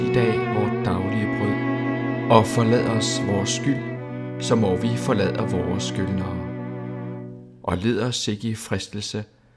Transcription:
Already playing: B2 F#3 A#3 F#4
0.30 A#3
0.99 B2 C#4 E4
1.74 A#3
2.50 B2 C#4
3.29 A#3
4.09 B2 F#3 B3 D4

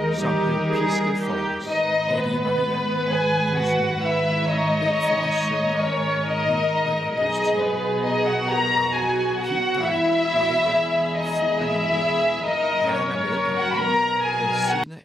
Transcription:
Already playing: D#2 G#3 D#4 A#4 D#5
0.18 G3 D#4 G4 A#4
0.69 G#4
1.18 G4
1.65 G#1 G#2 D#4 B4
1.69 D#5
2.12 B3 B4
3.07 G#4 G#5
3.56 F#4 F#5
4.02 E4 E5
4.45 D#4 C#5 D#5
5.82 C#4 A#4 C#5
6.25 D#4 D#5
7.13 B1 B2 D#4 G#4 D#5
7.56 B3 B4
8.03 D#4 D#5
8.25 F#4 F#5
8.47 F#4 A#4 A#5
8.93 G#4 G#5
9.37 F#4 F#5
9.81 E1 E2 E4 E5
10.25 F#4
10.69 G#4
11.15 D#4 D#5
11.56 E4
11.61 E5
12.42 F#1 F#2 D#4 A#4 D#5
12.87 C#4 C#5
13.54 F#4 F#5
13.72 A#4 B5
13.78 B1 B2 A#5
14.21 G#4 G#5
14.64 F#4 F#5

